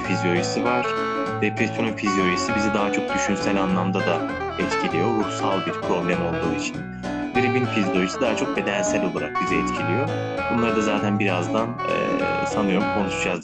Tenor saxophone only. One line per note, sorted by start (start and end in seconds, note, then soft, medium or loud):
0.05 0.34 C#4 medium
0.35 0.64 B3 loud
0.65 0.83 C#4 loud
0.84 1.43 A3 loud
2.06 2.47 F#4 loud
2.48 2.78 C#4 loud
2.79 3.08 B3 loud
3.09 3.29 C#4 loud
3.28 3.87 E3 loud
3.99 4.11 C5 loud
4.09 4.21 G4 medium
4.20 4.31 E4 medium
4.29 4.39 C5 loud
4.40 4.51 G4 medium
4.50 4.59 E4 medium
4.60 4.70 C5 medium
4.71 4.91 A4 loud
4.91 5.22 G4 loud
5.21 5.41 E4 medium
5.39 5.50 G4 medium
5.51 5.71 E4 loud
5.70 5.81 A3 medium
5.81 6.03 G3 medium
6.01 6.12 A3 medium
6.12 6.31 E3 medium
6.32 6.61 E3 loud
7.35 7.66 G4 loud
7.64 7.85 E4 loud
7.84 7.95 G4 medium
7.95 8.16 E4 medium
8.14 8.27 A3 medium
8.25 8.46 G3 medium
8.44 8.57 A3 medium
8.55 8.76 E3 loud
8.74 9.04 G#3 loud
9.35 9.79 F#4 loud
9.77 10.06 C#4 loud
10.07 10.37 B3 medium
10.38 10.56 C#4 loud
10.57 11.16 A3 loud
11.78 12.18 F#4 medium
12.20 12.49 C#4 loud
12.50 12.79 B3 loud
12.80 13.01 C#4 loud
13.00 13.35 E3 loud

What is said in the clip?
fizyolojisi var. Depresyonun fizyolojisi bizi daha çok düşünsel anlamda da etkiliyor. Ruhsal bir problem olduğu için. Gripin fizyolojisi daha çok bedensel olarak bizi etkiliyor. Bunları da zaten birazdan e, sanıyorum konuşacağız